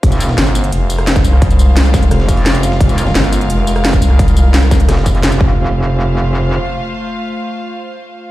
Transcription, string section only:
\new Staff \with { instrumentName = "String section" } { \time 4/4 \key f \minor \tempo 4 = 173 << { <aes f' f''>1~ | <aes f' f''>1~ | <aes f' f''>1~ | <aes f' f''>2.~ <aes f' f''>8 <a f' c'' f''>8~ |
<a f' c'' f''>1~ | <a f' c'' f''>1 | } \\ { c''1~ | c''1 | bes'1~ | bes'2.~ bes'8 r8 |
r1 | r1 | } >> }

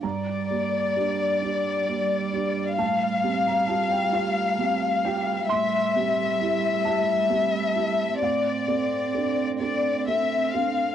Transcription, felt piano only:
\new Staff \with { instrumentName = "Felt piano" } { \time 6/8 \key g \dorian \tempo 4. = 44 << { bes''2. | a''8. bes''16 a''16 g''16 f''4 g''8 | c'''4. a''4. | f''4. r4. | } \\ { g,8 <bes g'>8 <d' g'>8 <d' g'>8 <bes g'>8 <d' g'>8 | a,8 <c' g'>8 <f' g'>8 <f' g'>8 <c' g'>8 <f' g'>8 | a,8 <c' g'>8 <e' g'>8 <e' g'>8 <c' g'>8 <e' g'>8 | a,8 <c' a'>8 <d' a'>8 <d' a'>8 <c' a'>8 <d' a'>8 | } >> }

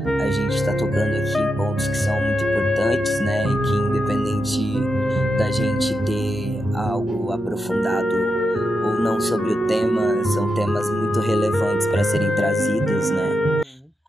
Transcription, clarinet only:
\new Staff \with { instrumentName = "Clarinet" } { \time 4/4 \key des \major \tempo 4 = 71 bes'8 c''8 des''8 ees''8 des''2 | aes'8 aes'8 r8 c''2 r8 | r4 bes'4 aes'4 ges'4 | f'8 aes'4 bes'8 c''4 bes'4 | }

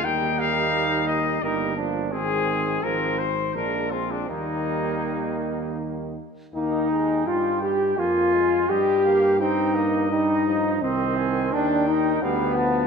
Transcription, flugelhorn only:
\new Staff \with { instrumentName = "Flugelhorn" } { \time 3/4 \key ees \major \tempo 4 = 85 ees'2 ees'8 d'8 | c'4 c'8 r8 d'8 c'8 | bes2~ bes8 r8 | ees'4 f'8 g'8 f'4 |
g'4 ees'4 ees'4 | c'4 d'8 ees'8 b4 | }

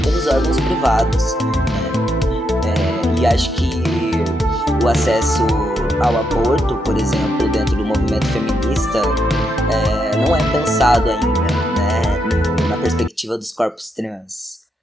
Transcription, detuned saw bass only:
\new Staff \with { instrumentName = "Detuned saw bass" } { \clef bass \time 4/4 \key a \minor \tempo 4 = 110 a,,16 r16 a,,16 a,,16 a,,16 r16 a,,16 a,,16 a,,16 r16 a,16 a,,16 a,,16 r16 a,16 a,,16 | e,,16 r16 b,,16 e,16 e,16 r16 e,16 e,16 e,16 r16 e,16 e,16 e,16 r16 e,16 e,16 | d,16 r16 d,16 d,16 d,16 r16 d,16 d,16 d,16 r16 d,,16 d,16 d,16 r16 d,,16 d,16 | c,16 r16 g,,16 c,16 c,16 r16 c,16 c,16 c,16 r16 c,16 c,16 c,16 r16 g,,16 c,16 |
a,,16 r16 a,,16 a,,16 a,,16 r16 a,,16 a,,16 a,,16 r16 a,16 a,,16 a,,16 r16 a,16 a,,16 | e,,16 r16 b,,16 e,16 e,16 r16 e,16 e,16 e,16 r16 e,16 e,16 e,16 r16 e,16 e,16 | }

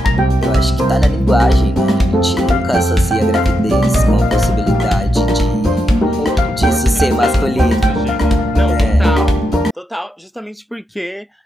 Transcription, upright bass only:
\new Staff \with { instrumentName = "Upright bass" } { \clef bass \time 4/4 \key bes \mixolydian \tempo 4 = 124 c,8. c,8. c,8. c,4~ c,16 g,8 | f,8. f,8. f,8. f,4~ f,16 c,8 | bes,,8. bes,,8. bes,,8 bes,,16 bes,,4~ bes,,16 f,8 | ees,8. ees,8. ees,8. ees,4~ ees,16 ees,8 |
d,8. d,8. d,8. d,4~ d,16 fes,8 | }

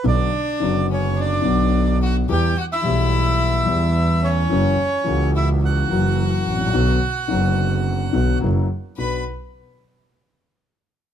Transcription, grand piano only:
\new Staff \with { instrumentName = "Grand piano" } { \clef bass \time 4/4 \key b \minor \tempo 4 = 108 << { <b,, b, d fis b fis'>8 r8 <fis,, fis, d fis b fis'>4. <b,, b, d fis b fis'>4. | <e, e g b g'>8 r8 <b,, b, e g b g'>4. <e, e g b g'>4. | <fis, e fis ais cis' fis'>8 r8 <cis, cis e ais cis' fis'>4. <fis, e fis ais cis' fis'>4. | <b,, b, d fis b fis'>8 r8 <fis,, fis, d fis b fis'>4. <b,, b, d fis b fis'>8 <fis, cis fis ais e'>8 r8 |
<b,, b d' fis'>8 r2. r8 | } \\ { r1 | r1 | r2. r8 r32 gis,,32 a,,32 ais,,32 | r1 |
r1 | } >> }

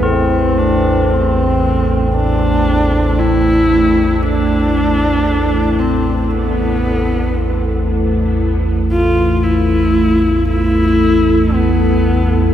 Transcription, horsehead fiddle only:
\new Staff \with { instrumentName = "Horsehead fiddle" } { \time 4/4 \key a \minor \tempo 4 = 58 c'8 d'8 c'4 d'4 e'4 | d'4. c'8 b4. r8 | r8 f'8 e'4 e'4 b4 | }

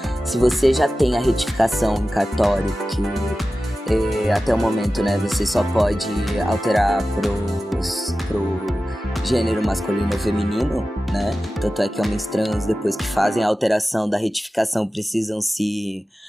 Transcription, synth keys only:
\new Staff \with { instrumentName = "Synth keys" } { \time 4/4 \key f \lydian \tempo 4 = 125 << { r1 | r1 | r1 | r4. c'''8 a''4 f''8 e''8 |
r1 | r1 | r1 | } \\ { <d' f' a' c''>4 r8 <d' f' a' c''>8 r16 <d' f' a' c''>8. r8 <d' f' g' b'>8~ | <d' f' g' b'>8. r16 <d' f' g' b'>16 <d' f' g' b'>16 r16 <d' f' g' b'>16 r16 <d' f' g' b'>4 r8. | <c' e' g' b'>4 r8 <c' e' g' b'>8 r16 <c' e' g' b'>8. r8 <c' e' f' a'>8~ | <c' e' f' a'>8. r16 <c' e' f' a'>16 <c' e' f' a'>16 r16 <c' e' f' a'>16 r16 <c' e' f' a'>4 r8. |
<c' e' f' a'>8 r8 <c' e' f' a'>8 r8 <c' e' f' a'>8 r8 <c' e' f' a'>8 r8 | <c' e' f' a'>8 r8 <c' e' f' g'>8 r8 <c' e' f' a'>8 r8 <c' e' f' a'>8 r8 | <c' d' f' a'>8 r8 <c' d' f' a'>8 r8 <c' d' f' a'>8 r8 <c' d' f' a'>8 <b d' f' g'>8 | } >> }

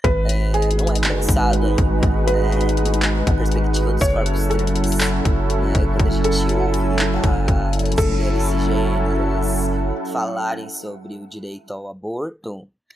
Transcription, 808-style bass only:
\new Staff \with { instrumentName = "808-style bass" } { \clef bass \time 4/4 \key fis \dorian \tempo 4 = 121 gis,,2 fis,,8 gis,,4 gis,,8 | gis,,2~ gis,,8 gis,,4. | fis,,2~ fis,,8 fis,,4 fis,,8 | fis,,2~ fis,,8 fis,,8 fis,,4 |
fis,,1 | r1 | }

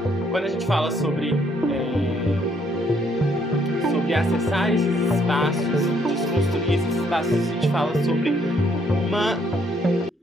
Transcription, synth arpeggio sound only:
\new Staff \with { instrumentName = "Synth arpeggio sound" } { \clef bass \time 4/4 \key g \minor \tempo 4 = 95 g,8 r8 bes,8 d8 d8 d'8 g,8 g,8 | r8 bes,8 d8 d8 d'8 g,8 g,8 r8 | bes,8 d8 d8 d'8 g,8 g,8 r8 bes,8 | d8 d8 d'8 g,8 g,8 r8 g,8 f8 | }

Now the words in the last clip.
quando a gente fala sobre. É, sobre acessar esses espaços e desconstruir esses espaços, a gente fala sobre uma